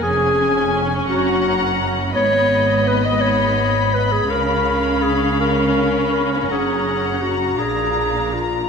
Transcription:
<<
  \new Staff \with { instrumentName = "Violin section" } { \time 6/8 \key des \mixolydian \tempo 4. = 56 aes''4. bes''4. | ces'''2.~ | ces'''2. | bes''2. | }
  \new Staff \with { instrumentName = "Violin section" } { \time 6/8 \key des \mixolydian aes''4. ges''4. | ees''2. | f''2. | ges''4. f''4. | }
  \new Staff \with { instrumentName = "Clarinet" } { \time 6/8 \key des \mixolydian aes'4 r8 ges'4 r8 | des''4 ces''16 ees''16 des''4 ces''16 aes'16 | bes'4 aes'8 bes'4 bes'8 | aes'4 ges'8 aes'4 f'8 | }
  \new Staff \with { instrumentName = "Viola section" } { \time 6/8 \key des \mixolydian des'2. | ces'2. | des'2.~ | des'4. d'4. | }
  \new Staff \with { instrumentName = "Cello section" } { \clef bass \time 6/8 \key des \mixolydian f,4. ges,4. | aes,2. | des2. | ges,4. bes,4. | }
  \new Staff \with { instrumentName = "Double bass section" } { \clef bass \time 6/8 \key des \mixolydian f,,4. ges,,4. | aes,,2. | des,2. | ges,,4. bes,,4. | }
>>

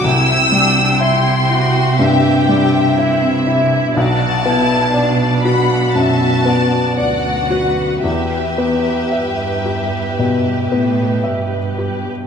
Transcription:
<<
  \new Staff \with { instrumentName = "Violin section" } { \time 4/4 \key e \minor \tempo 4 = 60 e'''4 c'''4 g''4. r8 | a''4. b''8 a''4 fis''4 | e''2. r4 | }
  \new Staff \with { instrumentName = "Violin section" } { \time 4/4 \key e \minor << { g''2 e''8 e''4. | d''4 d''8 fis''8 e''8 d''8 d''8 b'8 | b'1 | } \\ { e'8 d'8 e'8 fis'8 g'4 e'8 e'8 | fis'8 e'8 d'4 fis'4 fis'4 | g'1 | } >> }
  \new Staff \with { instrumentName = "Felt piano" } { \time 4/4 \key e \minor c,8 g8 e''8 e'8 g,8 g8 e''8 e'8 | b,,8 b8 d''8 fis'8 fis,8 b8 d''8 fis'8 | e,8 b8 e''8 g'8 b,8 b8 e''8 g'8 | }
  \new Staff \with { instrumentName = "Cello section" } { \clef bass \time 4/4 \key e \minor c1 | b,2. d,4 | e,4 g,4. a,8 g,4 | }
>>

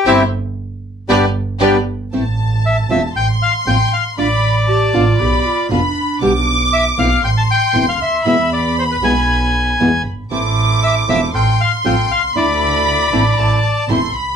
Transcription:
<<
  \new Staff \with { instrumentName = "Violin section" } { \time 4/4 \key g \mixolydian \tempo 4 = 117 <g' c'' e''>8 r4. <g' b' d''>8 r8 <g' b' d''>8 r8 | \key a \minor a''2 c'''2 | b''4 a''4 b''4 b''4 | d'''2 c'''2 |
b''2.~ b''8 r8 | d'''2 c'''2 | b''2 a''4 c'''8 b''8 | }
  \new Staff \with { instrumentName = "Bandoneon" } { \time 4/4 \key g \mixolydian <c' e' g'>8 r4. <b d' g'>8 r8 <b d' g'>8 r8 | \key a \minor r4 e''8 e''8 g''8 f''8 g''8 f''8 | d''2. r4 | r4 e''8 f''8 g''16 a''16 g''8. f''16 e''8 |
e''8 d''8 c''16 b'16 gis''2 r8 | r4 e''8 e''8 g''8 f''8 g''8 f''8 | d''2. r4 | }
  \new Staff \with { instrumentName = "Clarinet" } { \time 4/4 \key g \mixolydian e'8 r4. g'8 r8 g'8 r8 | \key a \minor r1 | r4 g'8 f'8 g'8 f'8 d'4~ | d'8. r2. r16 |
r1 | r1 | r1 | }
  \new Staff \with { instrumentName = "Bandoneon" } { \time 4/4 \key g \mixolydian <c' e'>8 r4. <b d' g'>8 r8 d'8 r8 | \key a \minor r1 | r1 | r1 |
r1 | <c' e' a'>4. <c' e' a'>8 <c' f' a'>8 r8 <c' f' a'>8 r8 | <d' e' a'>4. <d' e' a'>8 <c' e' a'>8 r8 <c' e' a'>8 r8 | }
  \new Staff \with { instrumentName = "Nylon-string guitar" } { \time 4/4 \key g \mixolydian <e g c'>8 r4. <g b d'>8 r8 <g b d'>8 r8 | \key a \minor <e a c' e'>8 r4 <f a c' f'>8 r4 <f a c' f'>8 r8 | <d a d' f'>8 r4 <b, d b d' f'>8 r4 <b, d b d' f'>8 r8 | <b, d g b g'>8 r4 <e a c' e'>8 r4 <e a c' e'>8 r8 |
<b, e gis b e'>8 r4 <b, e gis b e'>8 r4 <b, e gis b e'>8 r8 | <e a c' e'>8 r4 <f a c' f'>8 r4 <f a c' f'>8 r8 | <d a d' e'>8 r4 <e a c' e'>8 r4 <e a c' e'>8 r8 | }
  \new Staff \with { instrumentName = "Double bass" } { \clef bass \time 4/4 \key g \mixolydian g,,8 r4. g,,8 r8 g,,8 r8 | \key a \minor a,,4. e,,8 a,,8 r8 a,,8 r8 | a,,4. a,,8 b,,8 r8 f,,8 r8 | b,,4. b,,8 a,,8 r8 e,,8 d,8 |
e,4. b,,4. e,8 g,,8 | a,,4. e,,8 a,,8 r8 a,,8 c,8 | d,4. a,,8 a,,8 r8 e,,8 c,8 | }
>>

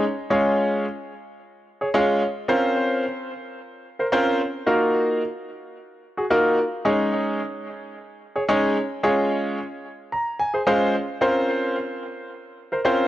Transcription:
\new Staff \with { instrumentName = "Grand piano" } { \time 4/4 \key des \major \tempo 4 = 110 << { r1 | r1 | r1 | r1 |
r2 r8 bes''8 aes''8 f''8 | r1 | } \\ { r8 <aes des' f' aes' des''>4 r4. r16 <aes' des''>16 <aes des' f' aes' des''>8 | r8 <c' des' f' bes' c''>4 r4. r16 <bes' c''>16 <c' des' f' bes' c''>8 | r8 <bes ees' f' ges' bes'>4 r4. r16 <ges' aes'>16 <bes ees' f' ges' bes'>8 | r8 <aes des' ees' aes' des''>4 r4. r16 <aes' des''>16 <aes des' ees' aes' des''>8 |
r8 <aes des' f' aes' des''>4 r4. r16 <aes' c''>16 <aes des' f' aes' c''>8 | r8 <c' des' f' bes' c''>4 r4. r16 <bes' c''>16 <c' des' f' bes' c''>8 | } >> }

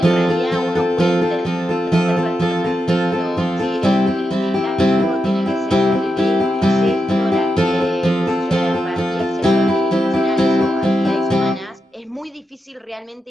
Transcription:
\new Staff \with { instrumentName = "Steel-string acoustic guitar" } { \time 4/4 \key c \major \tempo 4 = 128 <f c' f' a'>8 <c' f' a'>8 <f c' f' a'>8 <c' f' a'>8 <f c' f' a'>8 <c' f' a'>8 <f c' f' a'>8 <c' f' a'>8 | <f c' f' a'>8 <c' f' a'>8 <f c' f' a'>8 <c' f' a'>8 <f c' f' a'>8 <c' f' a'>8 <f c' f' a'>8 <c' f' a'>8 | <c g c' e' g'>8 <c' e' g'>8 <g c' e' g'>8 <c' e' g'>8 <c g c' e' g'>8 <c' e' g'>8 <g c' e' g'>8 <c' e' g'>8 | <c g c' e' g'>8 <c' e' g'>8 <g c' e' g'>8 <c' e' g'>8 <c g c' e' g'>8 <c' e' g'>8 <g c' e' g'>8 <c' e' g'>8 |
<f c' f' a'>8 <c' f' a'>8 <f c' f' a'>8 <c' f' a'>8 <f c' f' a'>8 <c' f' a'>8 <f c' f' a'>8 <c' f' a'>8 | <c g c' e' g'>8 <c' e' g'>8 <g c' e' g'>8 <c' e' g'>8 <c g c' e' g'>8 <c' e' g'>8 <g c' e' g'>8 <c' e' g'>8 | <c g c' e' g'>8 r2. r8 | }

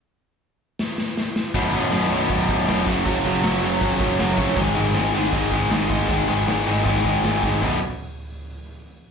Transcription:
<<
  \new Staff \with { instrumentName = "Overdriven electric guitar" } { \clef bass \time 4/4 \key b \major \tempo 4 = 158 r1 | <b,, fis, b,>8 <b,, fis, b,>8 <b,, fis, b,>8 <b,, fis, b,>8 <b,, fis, b,>8 <b,, fis, b,>8 <b,, fis, b,>8 <fis, cis fis>8 | <fis, cis fis>8 <fis, cis fis>8 <fis, cis fis>8 <fis, cis fis>8 <fis, cis fis>8 <fis, cis fis>8 <fis, cis fis>8 <fis, cis fis>8 | <gis, dis gis>8 <gis, dis gis>8 <gis, dis gis>8 <gis, dis gis>8 <gis, dis gis>8 <gis, dis gis>8 <gis, dis gis>8 <gis, dis gis>8 |
<gis, dis gis>8 <gis, dis gis>8 <gis, dis gis>8 <gis, dis gis>8 <gis, dis gis>8 <gis, dis gis>8 <gis, dis gis>8 <gis, dis gis>8 | <b,, fis, b,>8 r2. r8 | }
  \new Staff \with { instrumentName = "Overdriven electric guitar" } { \clef bass \time 4/4 \key b \major r1 | <b,, fis, b,>8 <b,, fis, b,>8 <b,, fis, b,>8 <b,, fis, b,>8 <b,, fis, b,>8 <b,, fis, b,>8 <b,, fis, b,>8 <fis, cis fis>8 | <fis, cis fis>8 <fis, cis fis>8 <fis, cis fis>8 <fis, cis fis>8 <fis, cis fis>8 <fis, cis fis>8 <fis, cis fis>8 <fis, cis fis>8 | <gis, dis gis>8 <gis, dis gis>8 <gis, dis gis>8 <gis, dis gis>8 <gis, dis gis>8 <gis, dis gis>8 <gis, dis gis>8 <gis, dis gis>8 |
<gis, dis gis>8 <gis, dis gis>8 <gis, dis gis>8 <gis, dis gis>8 <gis, dis gis>8 <gis, dis gis>8 <gis, dis gis>8 <gis, dis gis>8 | <b,, fis, b,>8 r2. r8 | }
  \new Staff \with { instrumentName = "Picked electric bass" } { \clef bass \time 4/4 \key b \major r1 | b,,,8 b,,,8 b,,,8 b,,,8 b,,,8 b,,,8 e,,8 fis,,8 | fis,,8 fis,,8 fis,,8 fis,,8 fis,,8 fis,,8 fis,,8 ais,,8 | gis,,8 gis,,8 gis,,8 gis,,8 gis,,8 gis,,8 gis,,8 gis,,8 |
gis,,8 gis,,8 gis,,8 gis,,8 gis,,8 gis,,8 gis,,8 gis,,8 | b,,,8 r2. r8 | }
  \new DrumStaff \with { instrumentName = "Drums" } \drummode { \time 4/4 r4 r4 sn8 sn8 sn8 sn8 | <hho bd>4 <hho sn>4 <hho bd>8 bd8 <hho sn>8 bd8 | <hho bd>4 <hho sn>4 <hho bd>8 bd8 <hho sn>8 bd8 | <hho bd>4 <hho sn>4 <hho bd>8 bd8 <hho sn>8 bd8 |
<hho bd>4 <hho sn>4 <hho bd>8 bd8 <hho sn>8 bd8 | <hho bd tomfh>4 r4 r4 r4 | }
>>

